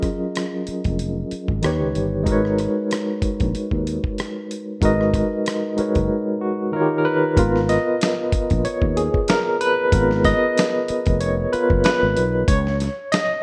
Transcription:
Already playing: F#3 C#4 F4 G#4 A#4 D#5
0.03 kick, cross-stick, closed hi-hat
0.35 cross-stick, closed hi-hat
0.67 muted fretless electric bass stroke, closed hi-hat
0.84 F1, kick, closed hi-hat
0.99 closed hi-hat
1.31 muted fretless electric bass stroke, closed hi-hat
1.48 G#1, kick
1.62 D#2 D#3 D#4 G4 B4, cross-stick, closed hi-hat
1.66 C#5
1.81 C#2
1.95 G1, closed hi-hat
2.23 G#1 G#3 D#4 F#4, kick, closed hi-hat
2.28 A#4 B4 C#5
2.45 cross-stick
2.58 cross-stick, closed hi-hat
2.91 cross-stick, closed hi-hat
3.22 muted fretless electric bass stroke, kick, closed hi-hat
3.40 A#1, kick, closed hi-hat
3.55 muted fretless electric bass stroke, closed hi-hat
3.71 D#2, kick
3.87 closed hi-hat
4.04 kick
4.18 cross-stick, closed hi-hat
4.51 closed hi-hat
4.81 G#1 G#3 D#4 F#4 A#4 B4, kick, closed hi-hat
4.85 D#5
5.01 cross-stick
5.14 kick, cross-stick, closed hi-hat
5.46 cross-stick, closed hi-hat
5.76 G#3 D#4 F#4 A#4 B4, muted fretless electric bass stroke, closed hi-hat
5.80 C#5
5.95 F#1, kick, closed hi-hat
6.41 F#4
6.72 D#3 D#4 F4 F#4 A#4
6.76 C#5
6.82 G4
6.98 A#4
7.05 B4
7.37 G#1 B3 F4 A#4, kick, closed hi-hat
7.56 snare
7.69 D#5, snare, closed hi-hat
8.01 snare, closed hi-hat
8.32 muted fretless electric bass stroke, kick, closed hi-hat
8.50 A#1, kick, closed hi-hat
8.65 C#5, closed hi-hat
8.82 D#2, kick
8.97 G#4, closed hi-hat
9.14 kick
9.28 A#4, snare, closed hi-hat
9.61 B4, closed hi-hat
9.92 G#1 B3 F4 A#4, kick, closed hi-hat
10.11 snare
10.24 D#5, kick, snare, closed hi-hat
10.58 snare, closed hi-hat
10.88 muted fretless electric bass stroke, closed hi-hat
11.06 F1, kick, closed hi-hat
11.20 C#5, closed hi-hat
11.53 B3 F4 A#4 B4, muted fretless electric bass stroke, closed hi-hat
11.70 F#1, kick
11.84 B4, snare, closed hi-hat
12.03 G#1
12.17 B1, closed hi-hat
12.48 C#2 C#5, kick, closed hi-hat
12.67 snare
12.80 snare, closed hi-hat
13.12 D#5, snare, closed hi-hat

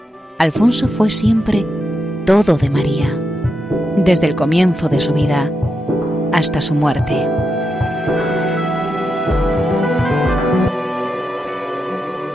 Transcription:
0.55 E3 A3 D4 G4 F#5
0.59 B4
0.84 cajon bass, cajon slap
1.25 cajon bass
1.52 E3 A3 D4 G4 B4
1.66 clap
2.62 cajon bass
2.73 E3 A3 D4 G4 B4
3.02 cajon bass, cajon slap
3.44 cajon bass, cajon slap
3.70 E3 A3 D4 G4 B4, cajon slap
3.84 clap
4.91 E3 A3 D4 G4 B4
5.21 cajon bass, cajon slap
5.62 cajon bass
5.88 E3 A3 D4 G4 B4
6.03 clap
6.99 cajon bass
7.10 E3 A3 D4 G4 B4
7.38 cajon bass, cajon slap
7.81 cajon bass, cajon slap
8.07 E3 A3 D4 G4 B4, cajon slap
8.20 clap
9.27 D3 E3 A3 B3 D4 G4, kick, shaker
9.31 B4
9.44 shaker
9.49 E4
9.57 cajon bass, cajon slap, shaker
9.71 G3 E5, shaker
9.84 shaker
9.91 D5
9.99 cajon bass
10.11 D3, shaker
10.25 E3 A3 D4 G4 B4, kick, shaker
10.39 clap, shaker
10.53 F#3

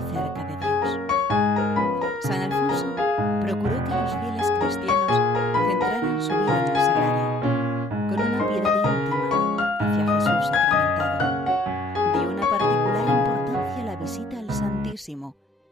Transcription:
Already playing: F1 F2
0.15 F#4 C#5 F#5
0.35 F#2
0.62 G#4 G#5
0.82 F#3 A#3 C#4 A#4 A#5
1.09 C#5 C#6
1.30 G#2 G#4 G#5
1.56 A#4 A#5
1.76 F3 B3 C#4 B4 B5
2.01 A#4 A#5
2.24 C#3
2.51 G#4 G#5
2.69 F3 B3 C#4 A#4 A#5
2.97 G#4 F5 G#5
3.18 G#2
3.65 F1 F2
3.91 F#4 C#5 F#5
4.11 F#2
4.39 G#4 G#5
4.61 F#3 A#3 C#4 A#4 A#5
4.88 C#5 C#6
5.08 A#2 G#4 G#5
5.35 A#4 A#5
5.54 F3 A#3 D4 B4 B5
5.81 A#4 F#5 A#5
6.02 D#3 F#4
6.30 G#4 G#5
6.47 C#3 F4 A#4 A#5
6.75 G#4 G#5
6.95 B2 D#4
7.42 A#2 C#4
7.91 G#2
8.17 A#4 A#5
8.39 F#3 G#3 D#4 C5 C6
8.65 D#5 D#6
8.84 C#3 A#4 A#5
9.11 B4 B5
9.31 F3 G#3 C#4 C#5 C#6
9.58 F5 F6
9.80 G#2
10.08 D#5 D#6
10.26 C#3 B3 C#4 F5 F6
10.53 G#5 G#6
10.71 F#2 D#5 D#6
11.00 F5 F6
11.20 C#3 A#3 C#4 F#5 F#6
11.46 F#4 C#5 F#5
11.66 F#2
11.95 G#4 G#5
12.14 E3 A#3 C#4 A#4 A#5
12.42 C#5 C#6
12.60 B2 D#3 B3 D#4 G#4 G#5
12.86 A#4 A#5
13.00 A#5
13.06 C#3 F3 B3 D#4 G#4 F5 G#5
13.53 F#2 F#4 C#5 F#5
14.01 F#3 A#3 C#4
14.49 C#2

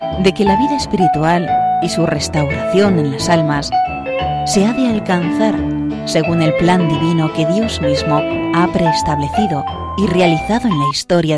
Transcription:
0.00 C#4 E4 G5
0.11 D2 D3
0.32 muted upright bass stroke
0.45 D2 D3 A3 D4 F#4 A5
0.66 D4 F#4, muted upright bass stroke
0.79 C#2 C#3
1.00 F#5, muted upright bass stroke
1.13 B1 B2 E5
1.34 D5, muted upright bass stroke
1.48 A1 A2 F#5
1.82 E3 A3 C#4 E4 E5
2.02 C#4 E4, muted upright bass stroke
2.15 E1 E2
2.37 C#5
2.50 E3 A3 C#4 E4 A4
2.70 C#4 E4, muted upright bass stroke
2.83 A1 A2
3.05 muted upright bass stroke
3.18 A1 E3 A3 C#4 E4
3.38 C#4 E4, muted upright bass stroke
3.52 B1 B2
3.72 F#5, muted upright bass stroke
3.85 C#2 C#3 E5
4.06 C5, muted upright bass stroke
4.19 D2 D3 F#5
4.53 D3 A3 D4 F#4 E5
4.74 D4 F#4, muted upright bass stroke
4.88 A1 A2
5.10 C#5
5.22 D3 A3 D4 F#4
5.43 D4 F#4, muted upright bass stroke
5.57 D2 D3
5.90 D3 A3 D4 F#4
6.11 D4 F#4, muted upright bass stroke
6.24 A1 A2 E5
6.45 C5
6.58 D3 A3 D4 F#4 A4
6.80 E4, muted upright bass stroke
6.94 A1 A2 E4
7.27 E3 A3 C#4 E4
7.49 C#4 E4, muted upright bass stroke
7.62 E1 E2 E5
7.83 C5
7.96 E3 A3 C#4 E4 A4
8.17 C#4 E4, muted upright bass stroke
8.30 A1 A2 E4
8.65 E3 A3 C#4 E4
8.85 C#4 E4 A5, muted upright bass stroke
8.99 E1 G2
9.33 F#2 G5
9.56 muted upright bass stroke
9.67 E1 E2 C6
10.01 E3 G#3 B3 E4
10.23 B3 E4 G5, muted upright bass stroke
10.36 B1 B2
10.70 C#3 C6

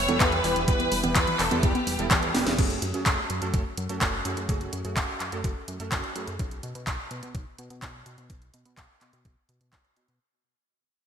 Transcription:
Already playing: B4 C#5 E5 G5 E6
0.08 E1 E3 G3 B3 E4 A4, closed hi-hat, high conga
0.20 E2 B3 B4, kick, clap, closed hi-hat
0.32 E3, closed hi-hat
0.44 E1 E3 G3 B3 E4 G4, open hi-hat
0.56 E1 E3, closed hi-hat
0.68 E2 E3 G3 B3 E4 G4 B4 F#6, kick, closed hi-hat
0.80 B3, closed hi-hat
0.92 E1 G3, open hi-hat
1.04 E1 E3 G3 B3 E4 G4, closed hi-hat, high conga
1.16 E2 B3 B4, kick, clap, closed hi-hat
1.27 E3, closed hi-hat
1.39 E1 E3 A4, clap, open hi-hat
1.51 E1 E3 G3 B3 E4 A4, closed hi-hat, high conga
1.63 E2 E3 G4, kick, closed hi-hat
1.75 B3, closed hi-hat, high conga
1.87 E1 G3, open hi-hat
1.99 E1 E3 G3 B3 E4 A4, closed hi-hat
2.11 E2 B3, kick, clap, closed hi-hat
2.23 E3, closed hi-hat
2.35 E1 E3 G3 B3 E4 G4, snare, open hi-hat, high conga
2.47 E1 E3, snare, closed hi-hat
2.58 F#1 A3 C#4 F#4 G#4, kick, closed hi-hat, crash
2.70 closed hi-hat
2.82 F#2, closed hi-hat
2.94 F#2 A3 C#4 F#4 G#4, closed hi-hat
3.06 F#1, kick, clap, closed hi-hat
3.30 F#2, closed hi-hat
3.42 F#2 A3 C#4 F#4 A4, closed hi-hat
3.54 F#1, kick, closed hi-hat
3.77 F#2, closed hi-hat
3.89 F#2 A3 C#4 F#4 A4, closed hi-hat
4.01 F#1, kick, clap, closed hi-hat
4.25 F#2 A3 C#4 F#4 G#4, closed hi-hat
4.37 F#2, closed hi-hat
4.49 F#1 A3 C#4 F#4 G#4, kick, closed hi-hat
4.61 closed hi-hat
4.73 F#2, closed hi-hat
4.85 F#2 A3 C#4 F#4 G#4, closed hi-hat
4.97 F#1, kick, clap, closed hi-hat
5.20 F#2, clap, closed hi-hat
5.32 F#2 A3 C#4 F#4 A4, closed hi-hat
5.44 F#1, kick, closed hi-hat
5.68 F#2, closed hi-hat
5.80 F#2 A3 C#4 F#4 A4, closed hi-hat
5.92 F#1, kick, clap, closed hi-hat
6.04 closed hi-hat
6.16 F#2 A3 C#4 F#4 G#4, closed hi-hat
6.27 F#2, closed hi-hat
6.39 B1, kick, closed hi-hat
6.51 closed hi-hat
6.63 B2, closed hi-hat
6.75 B2, closed hi-hat
6.87 B1, kick, clap, closed hi-hat
7.11 B2, closed hi-hat
7.23 B2, closed hi-hat
7.35 B1, kick, closed hi-hat
7.58 B2, closed hi-hat
7.70 B2, closed hi-hat
7.82 B1, kick, clap, closed hi-hat
8.06 B2, closed hi-hat
8.18 B2, closed hi-hat
8.30 B1, kick, closed hi-hat
8.42 closed hi-hat
8.54 B2, closed hi-hat
8.65 B2, closed hi-hat
8.77 B1, kick, clap, closed hi-hat
9.01 B2, clap, closed hi-hat
9.13 B2, closed hi-hat
9.25 B1, kick, closed hi-hat
9.49 B2, closed hi-hat
9.61 B2, closed hi-hat
9.73 B1, kick, clap, closed hi-hat
9.85 closed hi-hat
9.96 B2, closed hi-hat
10.08 B2, closed hi-hat

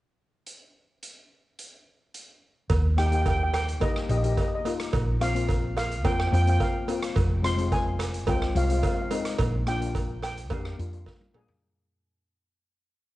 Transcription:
0.46 closed hi-hat
1.03 closed hi-hat
1.59 closed hi-hat
2.14 closed hi-hat
2.70 D#2, kick, closed hi-hat, cowbell
2.97 A#3 D#4 G4 G5, cross-stick, closed hi-hat
3.06 G5
3.11 A#3 D#4 G4 G5, closed hi-hat
3.22 G5
3.26 G5, kick, closed hi-hat, cowbell
3.37 G5
3.43 G5
3.54 G5, cross-stick, closed hi-hat, cowbell
3.69 closed hi-hat
3.80 A#1 A#3 D#4 G4 D#5, kick, closed hi-hat, cowbell
3.96 cross-stick
4.09 A#1 A#3 D#4 G4 D#5, closed hi-hat
4.18 D#5
4.23 A#3 D#4 G4 D#5, closed hi-hat
4.32 D#5
4.37 D#5, kick, closed hi-hat, cowbell
4.48 D#5
4.55 D#5
4.65 A#3 D#4 F4, closed hi-hat, cowbell
4.80 cross-stick, closed hi-hat
4.93 A#1, kick, closed hi-hat, cowbell
5.20 A#3 C4 F4 F5, cross-stick, closed hi-hat
5.34 A#3 C4 F4, closed hi-hat
5.49 kick, closed hi-hat, cowbell
5.77 F5, cross-stick, closed hi-hat, cowbell
5.92 closed hi-hat
6.04 F2 A#3 C4 F4 G5, kick, closed hi-hat, cowbell
6.12 G5
6.19 G5, cross-stick
6.27 A#3 G5
6.32 F2 C4 F4 G5, closed hi-hat
6.42 G5
6.46 A#3 C4 F4 G5, closed hi-hat
6.60 F5, kick, closed hi-hat, cowbell
6.88 A#3 C4 F4, closed hi-hat, cowbell
7.03 cross-stick, closed hi-hat
7.16 F1, kick, closed hi-hat, cowbell
7.43 G#3 C4 F4 C6, cross-stick, closed hi-hat
7.57 G#3 C4 F4, closed hi-hat
7.72 G#5, kick, closed hi-hat, cowbell
7.99 cross-stick, closed hi-hat, cowbell
8.14 closed hi-hat
8.27 C2 G#3 C4 F4 G5, kick, closed hi-hat, cowbell
8.42 cross-stick
8.55 C2 G#3 C4 F4 F5, closed hi-hat
8.64 G#3 F5
8.69 C4 F4 F5, closed hi-hat
8.79 F5, cowbell
8.83 F5, kick, closed hi-hat
8.95 F5
9.02 F5
9.10 G#3 C4 D#4, closed hi-hat, cowbell
9.25 cross-stick, closed hi-hat
9.38 A#1, kick, closed hi-hat, cowbell
9.67 A#3 D4 F4 G5, cross-stick, closed hi-hat
9.80 A#3 D4 F4, closed hi-hat
9.95 kick, closed hi-hat, cowbell
10.22 G5, cross-stick, closed hi-hat, cowbell
10.37 closed hi-hat
10.50 F2 A#3 D4 G4 F5, kick, closed hi-hat, cowbell
10.65 cross-stick
10.78 F2 A#3 D4 F4, closed hi-hat
10.92 A#3 D4 F4, closed hi-hat
11.06 kick, snare, cowbell
11.21 high tom
11.33 A#3 D4 G#4, mid tom, cowbell
11.48 floor tom

